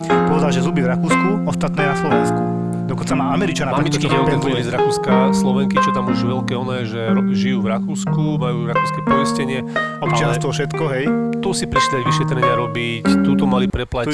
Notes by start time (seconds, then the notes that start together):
Already playing: E3 A#3
0.10 F3 C4 D#4 G#4
1.10 C4 C5
1.79 G4
2.10 A#2 F3 D4 F4 G#4
3.10 C3
3.77 D3
4.09 D#3 C4 F4 A#4
4.78 G#4
5.08 G3 A#4
5.77 C5
6.08 A#2 C4
7.08 G3
8.07 D#3
8.75 C5
9.07 A#3 C#5
9.76 D#5
10.06 D#3 F4
10.74 G4
11.06 A#3
11.76 C5
12.06 D#3
12.42 C#5
13.05 G3 C#4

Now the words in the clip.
Povedal, že zuby v Rakúsku, ostatné na Slovensku. Dokonca má Američana takto, Mamičky čo pendluje. chodili z Rakúska, Slovenky, čo tam už veľké oné, že ro- žijú v Rakúsku, majú rakúske poistenie. Občianstvo, všetko, hej. Tu si prišli aj vyšetrenia robiť, tu to mali Tu preplatené.